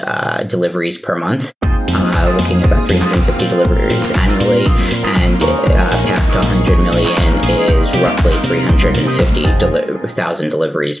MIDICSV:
0, 0, Header, 1, 9, 480
1, 0, Start_track
1, 0, Key_signature, -4, "minor"
1, 0, Tempo, 504202
1, 1552, Time_signature, 4, 2, 24, 8
1, 10292, End_track
2, 0, Start_track
2, 0, Title_t, "Analog synth pad"
2, 0, Program_c, 0, 89
2, 1550, Note_on_c, 0, 77, 74
2, 1551, Note_on_c, 0, 87, 91
2, 1555, Note_on_c, 0, 68, 79
2, 3214, Note_off_c, 0, 87, 0
2, 3216, Note_off_c, 0, 68, 0
2, 3226, Note_on_c, 0, 70, 83
2, 3230, Note_on_c, 0, 84, 92
2, 5115, Note_off_c, 0, 77, 0
2, 5129, Note_off_c, 0, 70, 0
2, 5131, Note_off_c, 0, 84, 0
2, 5158, Note_on_c, 0, 75, 77
2, 5158, Note_on_c, 0, 85, 90
2, 5160, Note_on_c, 0, 68, 82
2, 7293, Note_off_c, 0, 85, 0
2, 7294, Note_off_c, 0, 68, 0
2, 7302, Note_on_c, 0, 84, 91
2, 7303, Note_on_c, 0, 70, 82
2, 8957, Note_off_c, 0, 75, 0
2, 8970, Note_off_c, 0, 70, 0
2, 8970, Note_off_c, 0, 84, 0
2, 10292, End_track
3, 0, Start_track
3, 0, Title_t, "Clean electric guitar"
3, 0, Program_c, 1, 27
3, 1543, Note_on_c, 1, 63, 111
3, 1549, Note_on_c, 1, 65, 97
3, 1554, Note_on_c, 1, 68, 100
3, 1559, Note_on_c, 1, 72, 116
3, 1669, Note_off_c, 1, 63, 0
3, 1672, Note_off_c, 1, 65, 0
3, 1675, Note_off_c, 1, 68, 0
3, 1677, Note_off_c, 1, 72, 0
3, 2141, Note_on_c, 1, 63, 88
3, 2146, Note_on_c, 1, 65, 79
3, 2153, Note_on_c, 1, 68, 74
3, 2157, Note_on_c, 1, 72, 95
3, 2326, Note_off_c, 1, 63, 0
3, 2329, Note_off_c, 1, 65, 0
3, 2331, Note_off_c, 1, 68, 0
3, 2334, Note_off_c, 1, 72, 0
3, 2501, Note_on_c, 1, 63, 87
3, 2506, Note_on_c, 1, 65, 78
3, 2511, Note_on_c, 1, 68, 76
3, 2516, Note_on_c, 1, 72, 94
3, 2687, Note_off_c, 1, 63, 0
3, 2690, Note_off_c, 1, 65, 0
3, 2692, Note_off_c, 1, 68, 0
3, 2695, Note_off_c, 1, 72, 0
3, 2864, Note_on_c, 1, 63, 88
3, 2874, Note_on_c, 1, 65, 75
3, 2876, Note_on_c, 1, 68, 81
3, 2881, Note_on_c, 1, 72, 96
3, 3049, Note_off_c, 1, 63, 0
3, 3051, Note_off_c, 1, 65, 0
3, 3054, Note_off_c, 1, 68, 0
3, 3056, Note_off_c, 1, 72, 0
3, 3222, Note_on_c, 1, 60, 94
3, 3226, Note_on_c, 1, 65, 91
3, 3233, Note_on_c, 1, 70, 77
3, 3237, Note_on_c, 1, 72, 105
3, 3612, Note_off_c, 1, 60, 0
3, 3615, Note_off_c, 1, 65, 0
3, 3617, Note_off_c, 1, 70, 0
3, 3619, Note_off_c, 1, 72, 0
3, 4065, Note_on_c, 1, 60, 89
3, 4071, Note_on_c, 1, 65, 82
3, 4076, Note_on_c, 1, 70, 77
3, 4082, Note_on_c, 1, 72, 89
3, 4248, Note_off_c, 1, 60, 0
3, 4251, Note_off_c, 1, 65, 0
3, 4254, Note_off_c, 1, 70, 0
3, 4256, Note_off_c, 1, 72, 0
3, 4424, Note_on_c, 1, 60, 87
3, 4432, Note_on_c, 1, 65, 70
3, 4434, Note_on_c, 1, 70, 80
3, 4439, Note_on_c, 1, 75, 95
3, 4609, Note_off_c, 1, 60, 0
3, 4611, Note_off_c, 1, 65, 0
3, 4614, Note_off_c, 1, 70, 0
3, 4616, Note_off_c, 1, 75, 0
3, 4783, Note_on_c, 1, 60, 89
3, 4788, Note_on_c, 1, 65, 81
3, 4793, Note_on_c, 1, 70, 83
3, 4799, Note_on_c, 1, 75, 100
3, 4967, Note_off_c, 1, 60, 0
3, 4969, Note_off_c, 1, 65, 0
3, 4972, Note_off_c, 1, 70, 0
3, 4975, Note_off_c, 1, 75, 0
3, 5140, Note_on_c, 1, 63, 98
3, 5147, Note_on_c, 1, 68, 77
3, 5151, Note_on_c, 1, 70, 87
3, 5157, Note_on_c, 1, 73, 106
3, 5532, Note_off_c, 1, 63, 0
3, 5534, Note_off_c, 1, 68, 0
3, 5537, Note_off_c, 1, 70, 0
3, 5540, Note_off_c, 1, 73, 0
3, 5982, Note_on_c, 1, 63, 101
3, 5988, Note_on_c, 1, 68, 78
3, 5993, Note_on_c, 1, 70, 83
3, 6001, Note_on_c, 1, 73, 91
3, 6167, Note_off_c, 1, 63, 0
3, 6169, Note_off_c, 1, 68, 0
3, 6173, Note_off_c, 1, 70, 0
3, 6174, Note_off_c, 1, 73, 0
3, 6341, Note_on_c, 1, 63, 90
3, 6345, Note_on_c, 1, 68, 83
3, 6350, Note_on_c, 1, 70, 81
3, 6357, Note_on_c, 1, 73, 100
3, 6527, Note_off_c, 1, 63, 0
3, 6529, Note_off_c, 1, 68, 0
3, 6532, Note_off_c, 1, 70, 0
3, 6535, Note_off_c, 1, 73, 0
3, 6704, Note_on_c, 1, 63, 89
3, 6709, Note_on_c, 1, 68, 83
3, 6713, Note_on_c, 1, 70, 81
3, 6718, Note_on_c, 1, 73, 103
3, 6888, Note_off_c, 1, 63, 0
3, 6890, Note_off_c, 1, 68, 0
3, 6892, Note_off_c, 1, 70, 0
3, 6895, Note_off_c, 1, 73, 0
3, 7301, Note_on_c, 1, 63, 117
3, 7307, Note_on_c, 1, 67, 104
3, 7313, Note_on_c, 1, 70, 106
3, 7319, Note_on_c, 1, 72, 107
3, 7428, Note_off_c, 1, 63, 0
3, 7431, Note_off_c, 1, 67, 0
3, 7434, Note_off_c, 1, 70, 0
3, 7436, Note_off_c, 1, 72, 0
3, 7907, Note_on_c, 1, 63, 94
3, 7914, Note_on_c, 1, 67, 81
3, 7919, Note_on_c, 1, 70, 87
3, 7924, Note_on_c, 1, 72, 102
3, 8089, Note_off_c, 1, 63, 0
3, 8093, Note_off_c, 1, 67, 0
3, 8095, Note_off_c, 1, 70, 0
3, 8097, Note_off_c, 1, 72, 0
3, 8264, Note_on_c, 1, 63, 90
3, 8269, Note_on_c, 1, 67, 78
3, 8274, Note_on_c, 1, 70, 80
3, 8279, Note_on_c, 1, 72, 103
3, 8449, Note_off_c, 1, 63, 0
3, 8451, Note_off_c, 1, 67, 0
3, 8453, Note_off_c, 1, 70, 0
3, 8456, Note_off_c, 1, 72, 0
3, 8624, Note_on_c, 1, 63, 93
3, 8629, Note_on_c, 1, 67, 86
3, 8634, Note_on_c, 1, 70, 83
3, 8640, Note_on_c, 1, 75, 105
3, 8808, Note_off_c, 1, 63, 0
3, 8810, Note_off_c, 1, 67, 0
3, 8812, Note_off_c, 1, 70, 0
3, 8816, Note_off_c, 1, 75, 0
3, 8987, Note_on_c, 1, 68, 99
3, 8989, Note_on_c, 1, 65, 84
3, 8994, Note_on_c, 1, 63, 80
3, 9212, Note_off_c, 1, 63, 0
3, 9212, Note_off_c, 1, 65, 0
3, 9214, Note_off_c, 1, 68, 0
3, 10292, End_track
4, 0, Start_track
4, 0, Title_t, "Trumpet section"
4, 0, Program_c, 2, 61
4, 7073, Note_on_c, 2, 68, 90
4, 7150, Note_off_c, 2, 68, 0
4, 7198, Note_on_c, 2, 68, 77
4, 7271, Note_off_c, 2, 68, 0
4, 7554, Note_on_c, 2, 67, 92
4, 7764, Note_off_c, 2, 67, 0
4, 8033, Note_on_c, 2, 70, 90
4, 8110, Note_off_c, 2, 70, 0
4, 8153, Note_on_c, 2, 70, 82
4, 8229, Note_off_c, 2, 70, 0
4, 10292, End_track
5, 0, Start_track
5, 0, Title_t, "Tine electric piano"
5, 0, Program_c, 3, 4
5, 1544, Note_on_c, 3, 56, 91
5, 1545, Note_on_c, 3, 60, 81
5, 1552, Note_on_c, 3, 63, 81
5, 1558, Note_on_c, 3, 65, 80
5, 1561, Note_on_c, 3, 72, 98
5, 2959, Note_off_c, 3, 56, 0
5, 2960, Note_off_c, 3, 60, 0
5, 2963, Note_off_c, 3, 63, 0
5, 2966, Note_off_c, 3, 65, 0
5, 2968, Note_off_c, 3, 72, 0
5, 2988, Note_on_c, 3, 60, 98
5, 2994, Note_on_c, 3, 65, 86
5, 2999, Note_on_c, 3, 70, 109
5, 3441, Note_off_c, 3, 60, 0
5, 3444, Note_off_c, 3, 65, 0
5, 3447, Note_off_c, 3, 70, 0
5, 3466, Note_on_c, 3, 60, 92
5, 3474, Note_on_c, 3, 65, 85
5, 3482, Note_on_c, 3, 70, 102
5, 5120, Note_off_c, 3, 60, 0
5, 5125, Note_off_c, 3, 65, 0
5, 5128, Note_off_c, 3, 70, 0
5, 5144, Note_on_c, 3, 56, 104
5, 5149, Note_on_c, 3, 58, 97
5, 5151, Note_on_c, 3, 61, 94
5, 5151, Note_on_c, 3, 63, 93
5, 5154, Note_on_c, 3, 70, 117
5, 5360, Note_off_c, 3, 56, 0
5, 5362, Note_off_c, 3, 58, 0
5, 5363, Note_off_c, 3, 61, 0
5, 5363, Note_off_c, 3, 63, 0
5, 5364, Note_off_c, 3, 70, 0
5, 5381, Note_on_c, 3, 56, 92
5, 5385, Note_on_c, 3, 58, 87
5, 5390, Note_on_c, 3, 61, 88
5, 5394, Note_on_c, 3, 63, 84
5, 5399, Note_on_c, 3, 70, 101
5, 6798, Note_off_c, 3, 56, 0
5, 6800, Note_off_c, 3, 58, 0
5, 6802, Note_off_c, 3, 61, 0
5, 6804, Note_off_c, 3, 63, 0
5, 6807, Note_off_c, 3, 70, 0
5, 6823, Note_on_c, 3, 56, 98
5, 6826, Note_on_c, 3, 58, 92
5, 6827, Note_on_c, 3, 61, 92
5, 6832, Note_on_c, 3, 63, 91
5, 6832, Note_on_c, 3, 70, 112
5, 7279, Note_off_c, 3, 56, 0
5, 7280, Note_off_c, 3, 58, 0
5, 7281, Note_off_c, 3, 61, 0
5, 7283, Note_off_c, 3, 63, 0
5, 7283, Note_off_c, 3, 70, 0
5, 7301, Note_on_c, 3, 55, 96
5, 7304, Note_on_c, 3, 58, 87
5, 7310, Note_on_c, 3, 60, 88
5, 7313, Note_on_c, 3, 63, 87
5, 7320, Note_on_c, 3, 70, 107
5, 8958, Note_off_c, 3, 55, 0
5, 8959, Note_off_c, 3, 58, 0
5, 8962, Note_off_c, 3, 60, 0
5, 8964, Note_off_c, 3, 63, 0
5, 8967, Note_off_c, 3, 70, 0
5, 8981, Note_on_c, 3, 53, 90
5, 8990, Note_on_c, 3, 56, 84
5, 8995, Note_on_c, 3, 60, 86
5, 9001, Note_on_c, 3, 63, 80
5, 9011, Note_on_c, 3, 68, 96
5, 9165, Note_off_c, 3, 53, 0
5, 9170, Note_off_c, 3, 56, 0
5, 9173, Note_off_c, 3, 60, 0
5, 9176, Note_off_c, 3, 63, 0
5, 9181, Note_off_c, 3, 68, 0
5, 10292, End_track
6, 0, Start_track
6, 0, Title_t, "Picked electric bass"
6, 0, Program_c, 4, 34
6, 1553, Note_on_c, 4, 29, 102
6, 1654, Note_off_c, 4, 29, 0
6, 1789, Note_on_c, 4, 41, 97
6, 1892, Note_off_c, 4, 41, 0
6, 2032, Note_on_c, 4, 29, 90
6, 2133, Note_off_c, 4, 29, 0
6, 2272, Note_on_c, 4, 41, 89
6, 2472, Note_off_c, 4, 41, 0
6, 2512, Note_on_c, 4, 29, 91
6, 2613, Note_off_c, 4, 29, 0
6, 2752, Note_on_c, 4, 41, 81
6, 2853, Note_off_c, 4, 41, 0
6, 2995, Note_on_c, 4, 29, 89
6, 3094, Note_off_c, 4, 29, 0
6, 3232, Note_on_c, 4, 46, 78
6, 3333, Note_off_c, 4, 46, 0
6, 3474, Note_on_c, 4, 34, 100
6, 3574, Note_off_c, 4, 34, 0
6, 3713, Note_on_c, 4, 46, 99
6, 3814, Note_off_c, 4, 46, 0
6, 3954, Note_on_c, 4, 34, 92
6, 4054, Note_off_c, 4, 34, 0
6, 4194, Note_on_c, 4, 46, 94
6, 4393, Note_off_c, 4, 46, 0
6, 4435, Note_on_c, 4, 34, 94
6, 4535, Note_off_c, 4, 34, 0
6, 4677, Note_on_c, 4, 46, 79
6, 4776, Note_off_c, 4, 46, 0
6, 4915, Note_on_c, 4, 34, 95
6, 5014, Note_off_c, 4, 34, 0
6, 5154, Note_on_c, 4, 39, 85
6, 5254, Note_off_c, 4, 39, 0
6, 5394, Note_on_c, 4, 39, 101
6, 5494, Note_off_c, 4, 39, 0
6, 5633, Note_on_c, 4, 34, 104
6, 5734, Note_off_c, 4, 34, 0
6, 5874, Note_on_c, 4, 39, 91
6, 5974, Note_off_c, 4, 39, 0
6, 6115, Note_on_c, 4, 34, 97
6, 6314, Note_off_c, 4, 34, 0
6, 6354, Note_on_c, 4, 39, 94
6, 6454, Note_off_c, 4, 39, 0
6, 6590, Note_on_c, 4, 34, 81
6, 6692, Note_off_c, 4, 34, 0
6, 6832, Note_on_c, 4, 39, 95
6, 6933, Note_off_c, 4, 39, 0
6, 7073, Note_on_c, 4, 34, 82
6, 7174, Note_off_c, 4, 34, 0
6, 7314, Note_on_c, 4, 36, 101
6, 7414, Note_off_c, 4, 36, 0
6, 7553, Note_on_c, 4, 48, 102
6, 7654, Note_off_c, 4, 48, 0
6, 7794, Note_on_c, 4, 36, 91
6, 7894, Note_off_c, 4, 36, 0
6, 8031, Note_on_c, 4, 48, 94
6, 8232, Note_off_c, 4, 48, 0
6, 8275, Note_on_c, 4, 36, 97
6, 8512, Note_on_c, 4, 48, 81
6, 8526, Note_off_c, 4, 36, 0
6, 8754, Note_on_c, 4, 36, 89
6, 8768, Note_off_c, 4, 48, 0
6, 8854, Note_off_c, 4, 36, 0
6, 8992, Note_on_c, 4, 29, 98
6, 9215, Note_off_c, 4, 29, 0
6, 10292, End_track
7, 0, Start_track
7, 0, Title_t, "Muted clean electric guitar strokes"
7, 1782, Note_on_c, 9, 29, 33
7, 1877, Note_off_c, 9, 29, 0
7, 3699, Note_on_c, 9, 29, 33
7, 3794, Note_off_c, 9, 29, 0
7, 5624, Note_on_c, 9, 29, 34
7, 5719, Note_off_c, 9, 29, 0
7, 7059, Note_on_c, 9, 29, 34
7, 7154, Note_off_c, 9, 29, 0
7, 7542, Note_on_c, 9, 29, 35
7, 7638, Note_off_c, 9, 29, 0
7, 10292, End_track
8, 0, Start_track
8, 0, Title_t, "Muted picked electric bass strokes"
8, 1913, Note_on_c, 9, 29, 44
8, 2009, Note_off_c, 9, 29, 0
8, 2874, Note_on_c, 9, 29, 44
8, 2969, Note_off_c, 9, 29, 0
8, 3836, Note_on_c, 9, 29, 46
8, 3931, Note_off_c, 9, 29, 0
8, 4798, Note_on_c, 9, 29, 46
8, 4893, Note_off_c, 9, 29, 0
8, 5759, Note_on_c, 9, 29, 44
8, 5854, Note_off_c, 9, 29, 0
8, 6714, Note_on_c, 9, 29, 44
8, 6809, Note_off_c, 9, 29, 0
8, 7673, Note_on_c, 9, 29, 45
8, 7769, Note_off_c, 9, 29, 0
8, 10292, End_track
9, 0, Start_track
9, 0, Title_t, "Drums"
9, 1553, Note_on_c, 9, 36, 112
9, 1556, Note_on_c, 9, 63, 97
9, 1648, Note_off_c, 9, 36, 0
9, 1651, Note_off_c, 9, 63, 0
9, 1789, Note_on_c, 9, 46, 109
9, 1885, Note_off_c, 9, 46, 0
9, 1912, Note_on_c, 9, 63, 70
9, 2007, Note_off_c, 9, 63, 0
9, 2033, Note_on_c, 9, 36, 106
9, 2033, Note_on_c, 9, 39, 127
9, 2128, Note_off_c, 9, 36, 0
9, 2128, Note_off_c, 9, 39, 0
9, 2272, Note_on_c, 9, 63, 100
9, 2273, Note_on_c, 9, 46, 108
9, 2367, Note_off_c, 9, 63, 0
9, 2368, Note_off_c, 9, 46, 0
9, 2514, Note_on_c, 9, 36, 119
9, 2609, Note_off_c, 9, 36, 0
9, 2627, Note_on_c, 9, 63, 63
9, 2723, Note_off_c, 9, 63, 0
9, 2750, Note_on_c, 9, 46, 105
9, 2845, Note_off_c, 9, 46, 0
9, 2873, Note_on_c, 9, 39, 36
9, 2968, Note_off_c, 9, 39, 0
9, 2991, Note_on_c, 9, 46, 62
9, 2993, Note_on_c, 9, 39, 126
9, 2995, Note_on_c, 9, 36, 107
9, 3086, Note_off_c, 9, 46, 0
9, 3088, Note_off_c, 9, 39, 0
9, 3090, Note_off_c, 9, 36, 0
9, 3114, Note_on_c, 9, 63, 88
9, 3116, Note_on_c, 9, 64, 82
9, 3210, Note_off_c, 9, 63, 0
9, 3211, Note_off_c, 9, 64, 0
9, 3232, Note_on_c, 9, 46, 113
9, 3327, Note_off_c, 9, 46, 0
9, 3471, Note_on_c, 9, 63, 95
9, 3474, Note_on_c, 9, 36, 122
9, 3567, Note_off_c, 9, 63, 0
9, 3570, Note_off_c, 9, 36, 0
9, 3712, Note_on_c, 9, 46, 113
9, 3808, Note_off_c, 9, 46, 0
9, 3833, Note_on_c, 9, 63, 65
9, 3838, Note_on_c, 9, 39, 39
9, 3929, Note_off_c, 9, 63, 0
9, 3933, Note_off_c, 9, 39, 0
9, 3953, Note_on_c, 9, 39, 127
9, 3954, Note_on_c, 9, 36, 113
9, 4048, Note_off_c, 9, 39, 0
9, 4049, Note_off_c, 9, 36, 0
9, 4192, Note_on_c, 9, 46, 109
9, 4198, Note_on_c, 9, 63, 98
9, 4287, Note_off_c, 9, 46, 0
9, 4293, Note_off_c, 9, 63, 0
9, 4435, Note_on_c, 9, 36, 119
9, 4530, Note_off_c, 9, 36, 0
9, 4551, Note_on_c, 9, 63, 73
9, 4563, Note_on_c, 9, 64, 98
9, 4646, Note_off_c, 9, 63, 0
9, 4658, Note_off_c, 9, 64, 0
9, 4673, Note_on_c, 9, 46, 113
9, 4768, Note_off_c, 9, 46, 0
9, 4913, Note_on_c, 9, 39, 127
9, 4915, Note_on_c, 9, 36, 114
9, 5009, Note_off_c, 9, 39, 0
9, 5010, Note_off_c, 9, 36, 0
9, 5031, Note_on_c, 9, 63, 100
9, 5126, Note_off_c, 9, 63, 0
9, 5152, Note_on_c, 9, 46, 117
9, 5247, Note_off_c, 9, 46, 0
9, 5390, Note_on_c, 9, 63, 95
9, 5395, Note_on_c, 9, 36, 121
9, 5485, Note_off_c, 9, 63, 0
9, 5490, Note_off_c, 9, 36, 0
9, 5632, Note_on_c, 9, 46, 118
9, 5727, Note_off_c, 9, 46, 0
9, 5753, Note_on_c, 9, 63, 75
9, 5848, Note_off_c, 9, 63, 0
9, 5874, Note_on_c, 9, 36, 114
9, 5875, Note_on_c, 9, 39, 127
9, 5970, Note_off_c, 9, 36, 0
9, 5971, Note_off_c, 9, 39, 0
9, 6114, Note_on_c, 9, 46, 118
9, 6119, Note_on_c, 9, 63, 102
9, 6210, Note_off_c, 9, 46, 0
9, 6215, Note_off_c, 9, 63, 0
9, 6354, Note_on_c, 9, 36, 123
9, 6449, Note_off_c, 9, 36, 0
9, 6477, Note_on_c, 9, 63, 67
9, 6572, Note_off_c, 9, 63, 0
9, 6593, Note_on_c, 9, 46, 111
9, 6688, Note_off_c, 9, 46, 0
9, 6716, Note_on_c, 9, 39, 36
9, 6811, Note_off_c, 9, 39, 0
9, 6832, Note_on_c, 9, 46, 64
9, 6833, Note_on_c, 9, 36, 118
9, 6834, Note_on_c, 9, 39, 124
9, 6927, Note_off_c, 9, 46, 0
9, 6928, Note_off_c, 9, 36, 0
9, 6929, Note_off_c, 9, 39, 0
9, 6955, Note_on_c, 9, 64, 82
9, 6964, Note_on_c, 9, 63, 108
9, 7050, Note_off_c, 9, 64, 0
9, 7060, Note_off_c, 9, 63, 0
9, 7072, Note_on_c, 9, 46, 122
9, 7167, Note_off_c, 9, 46, 0
9, 7314, Note_on_c, 9, 36, 123
9, 7327, Note_on_c, 9, 63, 93
9, 7409, Note_off_c, 9, 36, 0
9, 7422, Note_off_c, 9, 63, 0
9, 7552, Note_on_c, 9, 46, 114
9, 7647, Note_off_c, 9, 46, 0
9, 7676, Note_on_c, 9, 39, 39
9, 7680, Note_on_c, 9, 63, 74
9, 7771, Note_off_c, 9, 39, 0
9, 7776, Note_off_c, 9, 63, 0
9, 7792, Note_on_c, 9, 39, 127
9, 7794, Note_on_c, 9, 36, 110
9, 7887, Note_off_c, 9, 39, 0
9, 7889, Note_off_c, 9, 36, 0
9, 7915, Note_on_c, 9, 46, 66
9, 8011, Note_off_c, 9, 46, 0
9, 8029, Note_on_c, 9, 63, 98
9, 8034, Note_on_c, 9, 46, 108
9, 8034, Note_on_c, 9, 64, 84
9, 8124, Note_off_c, 9, 63, 0
9, 8129, Note_off_c, 9, 46, 0
9, 8129, Note_off_c, 9, 64, 0
9, 8273, Note_on_c, 9, 36, 124
9, 8368, Note_off_c, 9, 36, 0
9, 8397, Note_on_c, 9, 64, 99
9, 8398, Note_on_c, 9, 63, 71
9, 8492, Note_off_c, 9, 64, 0
9, 8493, Note_off_c, 9, 63, 0
9, 8516, Note_on_c, 9, 46, 108
9, 8611, Note_off_c, 9, 46, 0
9, 8754, Note_on_c, 9, 36, 112
9, 8756, Note_on_c, 9, 39, 119
9, 8849, Note_off_c, 9, 36, 0
9, 8851, Note_off_c, 9, 39, 0
9, 8874, Note_on_c, 9, 63, 92
9, 8969, Note_off_c, 9, 63, 0
9, 8993, Note_on_c, 9, 36, 114
9, 9089, Note_off_c, 9, 36, 0
9, 10292, End_track
0, 0, End_of_file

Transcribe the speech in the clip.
uh, deliveries per month. Uh, looking at about 350 deliveries annually, and uh, path to 100 million is roughly 350,000 deli- deliveries